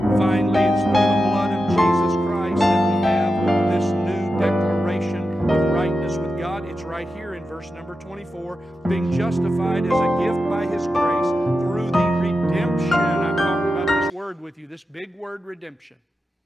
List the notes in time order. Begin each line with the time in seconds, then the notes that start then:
Already playing: B1 F#3 B3 D#4 A#4 F#5 B5
0.03 G#2 G3
0.07 C4 D#4 C5
0.54 D#5 G5
0.85 G#2 G3
0.89 C4 D#4 C5
0.95 D#5 G#5
1.68 F2 F3 C4
1.74 E4 A4 C6
1.78 A5
2.51 G2 F3
2.56 B3 D4 A4
2.61 F5 A5
3.03 E5 G5
3.37 G2 F3
3.42 B3 D4 A4
3.48 D5 F5
4.33 G2 F3 B3
4.38 D4 A4 D5
4.43 B4
5.40 D#2 F3 A#3
5.46 C#4 G4 A#4 D#5
8.85 F2
9.12 C3
9.37 F3
9.65 A3
9.90 D4 C5 G5 C6
10.18 F4
10.45 D4
10.71 F4
10.95 D4 D5 A5 D6
11.21 F3
11.46 C3
11.71 F3
11.94 F2 D#5 A#5 D#6
12.19 F3
12.43 D#3
12.67 A#3
12.91 D4 F5 C6 F6
13.16 G4
13.38 D4 G5 D6 G6
13.63 G4
13.88 D4 A#5 F6 A#6